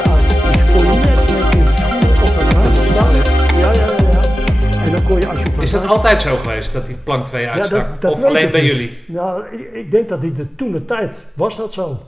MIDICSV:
0, 0, Header, 1, 7, 480
1, 0, Start_track
1, 0, Key_signature, -4, "major"
1, 0, Tempo, 491803
1, 52, Time_signature, 4, 2, 24, 8
1, 9040, End_track
2, 0, Start_track
2, 0, Title_t, "String machine"
2, 0, Program_c, 0, 50
2, 0, Note_on_c, 0, 67, 83
2, 0, Note_on_c, 0, 75, 76
2, 0, Note_on_c, 0, 77, 75
2, 0, Note_on_c, 0, 84, 90
2, 3853, Note_off_c, 0, 67, 0
2, 3853, Note_off_c, 0, 75, 0
2, 3853, Note_off_c, 0, 77, 0
2, 3853, Note_off_c, 0, 84, 0
2, 3891, Note_on_c, 0, 56, 83
2, 3891, Note_on_c, 0, 79, 72
2, 3892, Note_on_c, 0, 84, 91
2, 7693, Note_off_c, 0, 56, 0
2, 7693, Note_off_c, 0, 79, 0
2, 7694, Note_off_c, 0, 84, 0
2, 9040, End_track
3, 0, Start_track
3, 0, Title_t, "String section"
3, 0, Program_c, 1, 48
3, 0, Note_on_c, 1, 72, 73
3, 0, Note_on_c, 1, 77, 81
3, 0, Note_on_c, 1, 79, 94
3, 7732, Note_off_c, 1, 72, 0
3, 7732, Note_off_c, 1, 77, 0
3, 7732, Note_off_c, 1, 79, 0
3, 9040, End_track
4, 0, Start_track
4, 0, Title_t, "Synth arpeggio sound"
4, 0, Program_c, 2, 84
4, 50, Note_on_c, 2, 65, 89
4, 141, Note_off_c, 2, 65, 0
4, 291, Note_on_c, 2, 68, 103
4, 381, Note_off_c, 2, 68, 0
4, 530, Note_on_c, 2, 72, 85
4, 621, Note_off_c, 2, 72, 0
4, 666, Note_on_c, 2, 65, 108
4, 766, Note_off_c, 2, 65, 0
4, 771, Note_on_c, 2, 68, 78
4, 900, Note_off_c, 2, 68, 0
4, 1146, Note_on_c, 2, 72, 102
4, 1188, Note_off_c, 2, 72, 0
4, 1251, Note_on_c, 2, 65, 78
4, 1305, Note_off_c, 2, 65, 0
4, 1971, Note_on_c, 2, 65, 87
4, 2061, Note_off_c, 2, 65, 0
4, 2211, Note_on_c, 2, 68, 102
4, 2301, Note_off_c, 2, 68, 0
4, 2451, Note_on_c, 2, 72, 86
4, 2541, Note_off_c, 2, 72, 0
4, 2586, Note_on_c, 2, 65, 102
4, 2686, Note_off_c, 2, 65, 0
4, 2691, Note_on_c, 2, 68, 82
4, 2820, Note_off_c, 2, 68, 0
4, 3067, Note_on_c, 2, 72, 96
4, 3109, Note_off_c, 2, 72, 0
4, 3172, Note_on_c, 2, 72, 79
4, 3226, Note_off_c, 2, 72, 0
4, 3547, Note_on_c, 2, 72, 80
4, 3647, Note_off_c, 2, 72, 0
4, 3788, Note_on_c, 2, 72, 77
4, 3857, Note_off_c, 2, 72, 0
4, 3893, Note_on_c, 2, 67, 87
4, 3982, Note_off_c, 2, 67, 0
4, 4133, Note_on_c, 2, 72, 101
4, 4222, Note_off_c, 2, 72, 0
4, 4372, Note_on_c, 2, 75, 83
4, 4462, Note_off_c, 2, 75, 0
4, 4508, Note_on_c, 2, 67, 102
4, 4607, Note_off_c, 2, 67, 0
4, 4612, Note_on_c, 2, 72, 76
4, 4740, Note_off_c, 2, 72, 0
4, 4988, Note_on_c, 2, 75, 100
4, 5029, Note_off_c, 2, 75, 0
4, 5092, Note_on_c, 2, 67, 77
4, 5146, Note_off_c, 2, 67, 0
4, 5812, Note_on_c, 2, 67, 87
4, 5902, Note_off_c, 2, 67, 0
4, 6051, Note_on_c, 2, 72, 101
4, 6141, Note_off_c, 2, 72, 0
4, 6291, Note_on_c, 2, 75, 82
4, 6381, Note_off_c, 2, 75, 0
4, 6426, Note_on_c, 2, 67, 105
4, 6526, Note_off_c, 2, 67, 0
4, 6531, Note_on_c, 2, 72, 77
4, 6660, Note_off_c, 2, 72, 0
4, 6907, Note_on_c, 2, 75, 98
4, 6949, Note_off_c, 2, 75, 0
4, 7012, Note_on_c, 2, 67, 78
4, 7066, Note_off_c, 2, 67, 0
4, 9040, End_track
5, 0, Start_track
5, 0, Title_t, "Tonewheel organ"
5, 0, Program_c, 3, 16
5, 50, Note_on_c, 3, 60, 86
5, 51, Note_on_c, 3, 63, 74
5, 53, Note_on_c, 3, 65, 77
5, 55, Note_on_c, 3, 67, 95
5, 311, Note_off_c, 3, 60, 0
5, 311, Note_off_c, 3, 63, 0
5, 312, Note_off_c, 3, 65, 0
5, 313, Note_off_c, 3, 67, 0
5, 423, Note_on_c, 3, 60, 90
5, 425, Note_on_c, 3, 63, 85
5, 429, Note_on_c, 3, 65, 81
5, 431, Note_on_c, 3, 67, 96
5, 1225, Note_off_c, 3, 60, 0
5, 1226, Note_off_c, 3, 63, 0
5, 1228, Note_off_c, 3, 65, 0
5, 1229, Note_off_c, 3, 67, 0
5, 1250, Note_on_c, 3, 60, 80
5, 1251, Note_on_c, 3, 63, 74
5, 1253, Note_on_c, 3, 65, 77
5, 1254, Note_on_c, 3, 67, 92
5, 1466, Note_off_c, 3, 60, 0
5, 1466, Note_off_c, 3, 63, 0
5, 1467, Note_off_c, 3, 65, 0
5, 1468, Note_off_c, 3, 67, 0
5, 1490, Note_on_c, 3, 60, 102
5, 1492, Note_on_c, 3, 63, 91
5, 1493, Note_on_c, 3, 65, 95
5, 1495, Note_on_c, 3, 67, 110
5, 1662, Note_off_c, 3, 60, 0
5, 1663, Note_off_c, 3, 63, 0
5, 1664, Note_off_c, 3, 65, 0
5, 1664, Note_off_c, 3, 67, 0
5, 1970, Note_on_c, 3, 60, 82
5, 1972, Note_on_c, 3, 63, 78
5, 1973, Note_on_c, 3, 65, 77
5, 1974, Note_on_c, 3, 67, 91
5, 2231, Note_off_c, 3, 60, 0
5, 2232, Note_off_c, 3, 63, 0
5, 2232, Note_off_c, 3, 65, 0
5, 2233, Note_off_c, 3, 67, 0
5, 2342, Note_on_c, 3, 60, 89
5, 2345, Note_on_c, 3, 63, 81
5, 2348, Note_on_c, 3, 65, 81
5, 2351, Note_on_c, 3, 67, 100
5, 3145, Note_off_c, 3, 60, 0
5, 3146, Note_off_c, 3, 63, 0
5, 3148, Note_off_c, 3, 65, 0
5, 3149, Note_off_c, 3, 67, 0
5, 3171, Note_on_c, 3, 60, 84
5, 3172, Note_on_c, 3, 63, 74
5, 3174, Note_on_c, 3, 65, 78
5, 3175, Note_on_c, 3, 67, 92
5, 3386, Note_off_c, 3, 60, 0
5, 3387, Note_off_c, 3, 63, 0
5, 3388, Note_off_c, 3, 65, 0
5, 3388, Note_off_c, 3, 67, 0
5, 3410, Note_on_c, 3, 60, 99
5, 3412, Note_on_c, 3, 63, 90
5, 3414, Note_on_c, 3, 65, 88
5, 3415, Note_on_c, 3, 67, 110
5, 3582, Note_off_c, 3, 60, 0
5, 3583, Note_off_c, 3, 63, 0
5, 3584, Note_off_c, 3, 65, 0
5, 3585, Note_off_c, 3, 67, 0
5, 3891, Note_on_c, 3, 56, 80
5, 3893, Note_on_c, 3, 60, 74
5, 3895, Note_on_c, 3, 67, 89
5, 4151, Note_off_c, 3, 56, 0
5, 4152, Note_off_c, 3, 60, 0
5, 4153, Note_off_c, 3, 67, 0
5, 4264, Note_on_c, 3, 56, 86
5, 4268, Note_on_c, 3, 60, 78
5, 4273, Note_on_c, 3, 67, 98
5, 5065, Note_off_c, 3, 56, 0
5, 5067, Note_off_c, 3, 60, 0
5, 5070, Note_off_c, 3, 67, 0
5, 5090, Note_on_c, 3, 56, 79
5, 5093, Note_on_c, 3, 60, 72
5, 5095, Note_on_c, 3, 67, 88
5, 5306, Note_off_c, 3, 56, 0
5, 5307, Note_off_c, 3, 60, 0
5, 5309, Note_off_c, 3, 67, 0
5, 5330, Note_on_c, 3, 56, 94
5, 5333, Note_on_c, 3, 60, 85
5, 5335, Note_on_c, 3, 67, 108
5, 5502, Note_off_c, 3, 56, 0
5, 5503, Note_off_c, 3, 60, 0
5, 5504, Note_off_c, 3, 67, 0
5, 5810, Note_on_c, 3, 56, 77
5, 5813, Note_on_c, 3, 60, 73
5, 5815, Note_on_c, 3, 67, 88
5, 6071, Note_off_c, 3, 56, 0
5, 6072, Note_off_c, 3, 60, 0
5, 6073, Note_off_c, 3, 67, 0
5, 6184, Note_on_c, 3, 56, 83
5, 6188, Note_on_c, 3, 60, 79
5, 6192, Note_on_c, 3, 67, 96
5, 6985, Note_off_c, 3, 56, 0
5, 6987, Note_off_c, 3, 60, 0
5, 6989, Note_off_c, 3, 67, 0
5, 7011, Note_on_c, 3, 56, 76
5, 7013, Note_on_c, 3, 60, 68
5, 7015, Note_on_c, 3, 67, 89
5, 7226, Note_off_c, 3, 56, 0
5, 7228, Note_off_c, 3, 60, 0
5, 7229, Note_off_c, 3, 67, 0
5, 7251, Note_on_c, 3, 56, 89
5, 7253, Note_on_c, 3, 60, 88
5, 7255, Note_on_c, 3, 67, 102
5, 7422, Note_off_c, 3, 56, 0
5, 7423, Note_off_c, 3, 60, 0
5, 7424, Note_off_c, 3, 67, 0
5, 9040, End_track
6, 0, Start_track
6, 0, Title_t, "Analog synth bass"
6, 0, Program_c, 4, 38
6, 53, Note_on_c, 4, 37, 101
6, 381, Note_off_c, 4, 37, 0
6, 427, Note_on_c, 4, 32, 99
6, 609, Note_off_c, 4, 32, 0
6, 667, Note_on_c, 4, 32, 95
6, 1101, Note_off_c, 4, 32, 0
6, 1147, Note_on_c, 4, 37, 76
6, 1230, Note_off_c, 4, 37, 0
6, 1388, Note_on_c, 4, 32, 96
6, 1696, Note_off_c, 4, 32, 0
6, 1733, Note_on_c, 4, 32, 84
6, 1838, Note_off_c, 4, 32, 0
6, 1973, Note_on_c, 4, 37, 98
6, 2301, Note_off_c, 4, 37, 0
6, 2349, Note_on_c, 4, 32, 96
6, 2530, Note_off_c, 4, 32, 0
6, 2587, Note_on_c, 4, 32, 99
6, 2896, Note_off_c, 4, 32, 0
6, 2933, Note_on_c, 4, 32, 102
6, 3038, Note_off_c, 4, 32, 0
6, 3173, Note_on_c, 4, 37, 86
6, 3741, Note_off_c, 4, 37, 0
6, 3894, Note_on_c, 4, 32, 92
6, 4221, Note_off_c, 4, 32, 0
6, 4270, Note_on_c, 4, 27, 99
6, 4450, Note_off_c, 4, 27, 0
6, 4509, Note_on_c, 4, 44, 92
6, 4941, Note_off_c, 4, 44, 0
6, 4989, Note_on_c, 4, 32, 77
6, 5071, Note_off_c, 4, 32, 0
6, 5230, Note_on_c, 4, 39, 98
6, 5574, Note_on_c, 4, 27, 83
6, 5589, Note_off_c, 4, 39, 0
6, 5679, Note_off_c, 4, 27, 0
6, 5813, Note_on_c, 4, 32, 94
6, 6141, Note_off_c, 4, 32, 0
6, 6190, Note_on_c, 4, 27, 100
6, 6370, Note_off_c, 4, 27, 0
6, 6429, Note_on_c, 4, 44, 96
6, 7014, Note_on_c, 4, 32, 100
6, 7028, Note_off_c, 4, 44, 0
6, 7119, Note_off_c, 4, 32, 0
6, 9040, End_track
7, 0, Start_track
7, 0, Title_t, "Drums"
7, 52, Note_on_c, 9, 36, 122
7, 52, Note_on_c, 9, 42, 91
7, 52, Note_on_c, 9, 51, 76
7, 53, Note_on_c, 9, 82, 50
7, 149, Note_off_c, 9, 42, 0
7, 149, Note_off_c, 9, 51, 0
7, 150, Note_off_c, 9, 36, 0
7, 150, Note_off_c, 9, 82, 0
7, 187, Note_on_c, 9, 42, 54
7, 188, Note_on_c, 9, 82, 23
7, 285, Note_off_c, 9, 42, 0
7, 286, Note_off_c, 9, 82, 0
7, 292, Note_on_c, 9, 46, 102
7, 293, Note_on_c, 9, 82, 86
7, 294, Note_on_c, 9, 63, 60
7, 389, Note_off_c, 9, 46, 0
7, 390, Note_off_c, 9, 82, 0
7, 392, Note_off_c, 9, 63, 0
7, 428, Note_on_c, 9, 82, 37
7, 525, Note_off_c, 9, 82, 0
7, 528, Note_on_c, 9, 26, 121
7, 532, Note_on_c, 9, 36, 117
7, 533, Note_on_c, 9, 42, 85
7, 533, Note_on_c, 9, 51, 70
7, 533, Note_on_c, 9, 82, 46
7, 625, Note_off_c, 9, 26, 0
7, 630, Note_off_c, 9, 36, 0
7, 630, Note_off_c, 9, 42, 0
7, 630, Note_off_c, 9, 51, 0
7, 631, Note_off_c, 9, 82, 0
7, 668, Note_on_c, 9, 42, 56
7, 669, Note_on_c, 9, 82, 25
7, 766, Note_off_c, 9, 42, 0
7, 766, Note_off_c, 9, 82, 0
7, 772, Note_on_c, 9, 46, 105
7, 772, Note_on_c, 9, 82, 84
7, 869, Note_off_c, 9, 46, 0
7, 870, Note_off_c, 9, 82, 0
7, 906, Note_on_c, 9, 63, 70
7, 907, Note_on_c, 9, 46, 58
7, 907, Note_on_c, 9, 64, 83
7, 908, Note_on_c, 9, 82, 37
7, 1003, Note_off_c, 9, 63, 0
7, 1005, Note_off_c, 9, 46, 0
7, 1005, Note_off_c, 9, 64, 0
7, 1005, Note_off_c, 9, 82, 0
7, 1012, Note_on_c, 9, 36, 117
7, 1012, Note_on_c, 9, 42, 79
7, 1012, Note_on_c, 9, 51, 69
7, 1012, Note_on_c, 9, 82, 48
7, 1109, Note_off_c, 9, 42, 0
7, 1109, Note_off_c, 9, 51, 0
7, 1110, Note_off_c, 9, 36, 0
7, 1110, Note_off_c, 9, 82, 0
7, 1147, Note_on_c, 9, 42, 53
7, 1148, Note_on_c, 9, 82, 24
7, 1245, Note_off_c, 9, 42, 0
7, 1245, Note_off_c, 9, 82, 0
7, 1250, Note_on_c, 9, 64, 73
7, 1252, Note_on_c, 9, 46, 104
7, 1253, Note_on_c, 9, 82, 84
7, 1348, Note_off_c, 9, 64, 0
7, 1349, Note_off_c, 9, 46, 0
7, 1350, Note_off_c, 9, 82, 0
7, 1388, Note_on_c, 9, 42, 37
7, 1388, Note_on_c, 9, 76, 62
7, 1389, Note_on_c, 9, 82, 36
7, 1485, Note_off_c, 9, 42, 0
7, 1485, Note_off_c, 9, 76, 0
7, 1486, Note_off_c, 9, 82, 0
7, 1488, Note_on_c, 9, 26, 110
7, 1492, Note_on_c, 9, 36, 115
7, 1493, Note_on_c, 9, 42, 80
7, 1493, Note_on_c, 9, 51, 68
7, 1493, Note_on_c, 9, 82, 48
7, 1585, Note_off_c, 9, 26, 0
7, 1590, Note_off_c, 9, 36, 0
7, 1590, Note_off_c, 9, 42, 0
7, 1590, Note_off_c, 9, 51, 0
7, 1591, Note_off_c, 9, 82, 0
7, 1628, Note_on_c, 9, 42, 54
7, 1628, Note_on_c, 9, 76, 76
7, 1629, Note_on_c, 9, 82, 24
7, 1725, Note_off_c, 9, 42, 0
7, 1725, Note_off_c, 9, 76, 0
7, 1726, Note_off_c, 9, 82, 0
7, 1732, Note_on_c, 9, 46, 99
7, 1733, Note_on_c, 9, 82, 83
7, 1736, Note_on_c, 9, 63, 66
7, 1830, Note_off_c, 9, 46, 0
7, 1831, Note_off_c, 9, 82, 0
7, 1834, Note_off_c, 9, 63, 0
7, 1868, Note_on_c, 9, 42, 38
7, 1868, Note_on_c, 9, 76, 66
7, 1869, Note_on_c, 9, 82, 35
7, 1965, Note_off_c, 9, 42, 0
7, 1965, Note_off_c, 9, 76, 0
7, 1966, Note_off_c, 9, 82, 0
7, 1972, Note_on_c, 9, 36, 119
7, 1973, Note_on_c, 9, 42, 89
7, 1973, Note_on_c, 9, 51, 73
7, 1973, Note_on_c, 9, 82, 51
7, 2070, Note_off_c, 9, 36, 0
7, 2070, Note_off_c, 9, 42, 0
7, 2070, Note_off_c, 9, 51, 0
7, 2071, Note_off_c, 9, 82, 0
7, 2108, Note_on_c, 9, 42, 52
7, 2109, Note_on_c, 9, 82, 22
7, 2206, Note_off_c, 9, 42, 0
7, 2206, Note_off_c, 9, 82, 0
7, 2207, Note_on_c, 9, 63, 58
7, 2213, Note_on_c, 9, 46, 106
7, 2214, Note_on_c, 9, 82, 81
7, 2304, Note_off_c, 9, 63, 0
7, 2311, Note_off_c, 9, 46, 0
7, 2311, Note_off_c, 9, 82, 0
7, 2349, Note_on_c, 9, 42, 40
7, 2349, Note_on_c, 9, 82, 37
7, 2446, Note_off_c, 9, 42, 0
7, 2447, Note_off_c, 9, 82, 0
7, 2448, Note_on_c, 9, 26, 123
7, 2452, Note_on_c, 9, 36, 121
7, 2453, Note_on_c, 9, 42, 81
7, 2453, Note_on_c, 9, 51, 66
7, 2454, Note_on_c, 9, 82, 47
7, 2546, Note_off_c, 9, 26, 0
7, 2550, Note_off_c, 9, 36, 0
7, 2551, Note_off_c, 9, 42, 0
7, 2551, Note_off_c, 9, 51, 0
7, 2552, Note_off_c, 9, 82, 0
7, 2587, Note_on_c, 9, 36, 58
7, 2589, Note_on_c, 9, 42, 57
7, 2590, Note_on_c, 9, 82, 24
7, 2685, Note_off_c, 9, 36, 0
7, 2687, Note_off_c, 9, 42, 0
7, 2687, Note_off_c, 9, 82, 0
7, 2694, Note_on_c, 9, 46, 104
7, 2694, Note_on_c, 9, 82, 84
7, 2791, Note_off_c, 9, 46, 0
7, 2792, Note_off_c, 9, 82, 0
7, 2825, Note_on_c, 9, 64, 86
7, 2829, Note_on_c, 9, 63, 62
7, 2830, Note_on_c, 9, 42, 39
7, 2830, Note_on_c, 9, 82, 35
7, 2923, Note_off_c, 9, 64, 0
7, 2927, Note_off_c, 9, 42, 0
7, 2927, Note_off_c, 9, 63, 0
7, 2928, Note_off_c, 9, 82, 0
7, 2932, Note_on_c, 9, 36, 113
7, 2934, Note_on_c, 9, 42, 87
7, 2934, Note_on_c, 9, 51, 67
7, 2935, Note_on_c, 9, 82, 49
7, 3030, Note_off_c, 9, 36, 0
7, 3032, Note_off_c, 9, 42, 0
7, 3032, Note_off_c, 9, 51, 0
7, 3033, Note_off_c, 9, 82, 0
7, 3069, Note_on_c, 9, 42, 55
7, 3070, Note_on_c, 9, 82, 23
7, 3167, Note_off_c, 9, 42, 0
7, 3168, Note_off_c, 9, 82, 0
7, 3174, Note_on_c, 9, 46, 104
7, 3175, Note_on_c, 9, 82, 84
7, 3272, Note_off_c, 9, 46, 0
7, 3273, Note_off_c, 9, 82, 0
7, 3309, Note_on_c, 9, 46, 60
7, 3309, Note_on_c, 9, 76, 65
7, 3310, Note_on_c, 9, 82, 34
7, 3407, Note_off_c, 9, 46, 0
7, 3407, Note_off_c, 9, 76, 0
7, 3408, Note_off_c, 9, 82, 0
7, 3409, Note_on_c, 9, 26, 120
7, 3414, Note_on_c, 9, 42, 82
7, 3414, Note_on_c, 9, 51, 66
7, 3415, Note_on_c, 9, 82, 47
7, 3506, Note_off_c, 9, 26, 0
7, 3511, Note_off_c, 9, 42, 0
7, 3511, Note_off_c, 9, 51, 0
7, 3512, Note_off_c, 9, 82, 0
7, 3549, Note_on_c, 9, 42, 58
7, 3549, Note_on_c, 9, 76, 75
7, 3550, Note_on_c, 9, 82, 24
7, 3647, Note_off_c, 9, 42, 0
7, 3647, Note_off_c, 9, 76, 0
7, 3648, Note_off_c, 9, 82, 0
7, 3654, Note_on_c, 9, 46, 102
7, 3654, Note_on_c, 9, 63, 62
7, 3655, Note_on_c, 9, 82, 82
7, 3751, Note_off_c, 9, 46, 0
7, 3751, Note_off_c, 9, 63, 0
7, 3752, Note_off_c, 9, 82, 0
7, 3790, Note_on_c, 9, 42, 40
7, 3790, Note_on_c, 9, 76, 63
7, 3790, Note_on_c, 9, 82, 35
7, 3887, Note_off_c, 9, 42, 0
7, 3887, Note_off_c, 9, 76, 0
7, 3888, Note_off_c, 9, 82, 0
7, 3893, Note_on_c, 9, 36, 122
7, 3895, Note_on_c, 9, 42, 86
7, 3991, Note_off_c, 9, 36, 0
7, 3992, Note_off_c, 9, 42, 0
7, 4028, Note_on_c, 9, 63, 99
7, 4030, Note_on_c, 9, 42, 52
7, 4125, Note_off_c, 9, 63, 0
7, 4127, Note_off_c, 9, 42, 0
7, 4134, Note_on_c, 9, 46, 104
7, 4231, Note_off_c, 9, 46, 0
7, 4369, Note_on_c, 9, 26, 125
7, 4373, Note_on_c, 9, 36, 122
7, 4373, Note_on_c, 9, 42, 79
7, 4373, Note_on_c, 9, 63, 66
7, 4466, Note_off_c, 9, 26, 0
7, 4471, Note_off_c, 9, 36, 0
7, 4471, Note_off_c, 9, 42, 0
7, 4471, Note_off_c, 9, 63, 0
7, 4509, Note_on_c, 9, 42, 56
7, 4606, Note_off_c, 9, 42, 0
7, 4614, Note_on_c, 9, 46, 93
7, 4711, Note_off_c, 9, 46, 0
7, 4742, Note_on_c, 9, 63, 96
7, 4745, Note_on_c, 9, 64, 75
7, 4749, Note_on_c, 9, 42, 36
7, 4839, Note_off_c, 9, 63, 0
7, 4843, Note_off_c, 9, 64, 0
7, 4847, Note_off_c, 9, 42, 0
7, 4854, Note_on_c, 9, 36, 119
7, 4854, Note_on_c, 9, 42, 82
7, 4951, Note_off_c, 9, 36, 0
7, 4952, Note_off_c, 9, 42, 0
7, 4990, Note_on_c, 9, 42, 52
7, 5087, Note_off_c, 9, 42, 0
7, 5091, Note_on_c, 9, 63, 66
7, 5094, Note_on_c, 9, 46, 107
7, 5097, Note_on_c, 9, 64, 83
7, 5189, Note_off_c, 9, 63, 0
7, 5191, Note_off_c, 9, 46, 0
7, 5195, Note_off_c, 9, 64, 0
7, 5229, Note_on_c, 9, 42, 36
7, 5229, Note_on_c, 9, 76, 61
7, 5327, Note_off_c, 9, 42, 0
7, 5327, Note_off_c, 9, 76, 0
7, 5329, Note_on_c, 9, 26, 119
7, 5333, Note_on_c, 9, 36, 117
7, 5334, Note_on_c, 9, 42, 78
7, 5426, Note_off_c, 9, 26, 0
7, 5431, Note_off_c, 9, 36, 0
7, 5431, Note_off_c, 9, 42, 0
7, 5469, Note_on_c, 9, 42, 55
7, 5469, Note_on_c, 9, 76, 71
7, 5567, Note_off_c, 9, 42, 0
7, 5567, Note_off_c, 9, 76, 0
7, 5571, Note_on_c, 9, 63, 93
7, 5574, Note_on_c, 9, 46, 89
7, 5669, Note_off_c, 9, 63, 0
7, 5671, Note_off_c, 9, 46, 0
7, 5709, Note_on_c, 9, 42, 37
7, 5709, Note_on_c, 9, 76, 61
7, 5806, Note_off_c, 9, 42, 0
7, 5806, Note_off_c, 9, 76, 0
7, 5813, Note_on_c, 9, 36, 124
7, 5814, Note_on_c, 9, 42, 79
7, 5911, Note_off_c, 9, 36, 0
7, 5912, Note_off_c, 9, 42, 0
7, 5949, Note_on_c, 9, 42, 50
7, 6047, Note_off_c, 9, 42, 0
7, 6054, Note_on_c, 9, 46, 105
7, 6152, Note_off_c, 9, 46, 0
7, 6289, Note_on_c, 9, 26, 119
7, 6293, Note_on_c, 9, 36, 118
7, 6294, Note_on_c, 9, 42, 80
7, 6387, Note_off_c, 9, 26, 0
7, 6390, Note_off_c, 9, 36, 0
7, 6392, Note_off_c, 9, 42, 0
7, 6429, Note_on_c, 9, 42, 52
7, 6526, Note_off_c, 9, 42, 0
7, 6533, Note_on_c, 9, 46, 94
7, 6631, Note_off_c, 9, 46, 0
7, 6668, Note_on_c, 9, 42, 36
7, 6766, Note_off_c, 9, 42, 0
7, 6773, Note_on_c, 9, 36, 117
7, 6773, Note_on_c, 9, 42, 76
7, 6870, Note_off_c, 9, 36, 0
7, 6871, Note_off_c, 9, 42, 0
7, 6909, Note_on_c, 9, 42, 51
7, 7007, Note_off_c, 9, 42, 0
7, 7014, Note_on_c, 9, 46, 105
7, 7111, Note_off_c, 9, 46, 0
7, 7148, Note_on_c, 9, 42, 36
7, 7148, Note_on_c, 9, 76, 62
7, 7246, Note_off_c, 9, 42, 0
7, 7246, Note_off_c, 9, 76, 0
7, 7248, Note_on_c, 9, 26, 120
7, 7253, Note_on_c, 9, 36, 117
7, 7253, Note_on_c, 9, 42, 74
7, 7345, Note_off_c, 9, 26, 0
7, 7350, Note_off_c, 9, 42, 0
7, 7351, Note_off_c, 9, 36, 0
7, 7388, Note_on_c, 9, 42, 51
7, 7388, Note_on_c, 9, 76, 74
7, 7486, Note_off_c, 9, 42, 0
7, 7486, Note_off_c, 9, 76, 0
7, 7493, Note_on_c, 9, 46, 93
7, 7590, Note_off_c, 9, 46, 0
7, 7628, Note_on_c, 9, 42, 36
7, 7628, Note_on_c, 9, 76, 61
7, 7725, Note_off_c, 9, 42, 0
7, 7725, Note_off_c, 9, 76, 0
7, 9040, End_track
0, 0, End_of_file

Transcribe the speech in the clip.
uit. Dus kon je net met je schoenen op dat randje staan. Ja, ja, ja, ja. En dan kon je, als je op dat Is dat altijd zo geweest, dat die plank 2 uitstak? dat- dat of alleen bij niet. jullie? Nou, ik, ik denk dat die de, toen de tijd was dat zo.